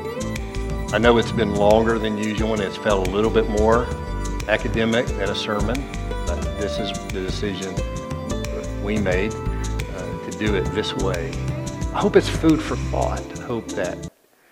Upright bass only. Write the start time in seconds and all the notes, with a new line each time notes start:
0.21 A1
0.55 A1
0.88 E1
1.37 E2
1.90 A1
2.38 G1
2.90 G1
3.24 G1
3.58 D2
4.07 G1
4.59 G1
5.07 G1
5.60 G1
5.94 G1
6.27 D2
6.76 G1
7.28 G1
7.77 A1
8.30 A1
8.64 A1
8.97 E1
9.46 A1
9.98 A1
10.47 C2
11.00 C2
11.33 C2
11.66 G1
12.15 G1
12.67 C2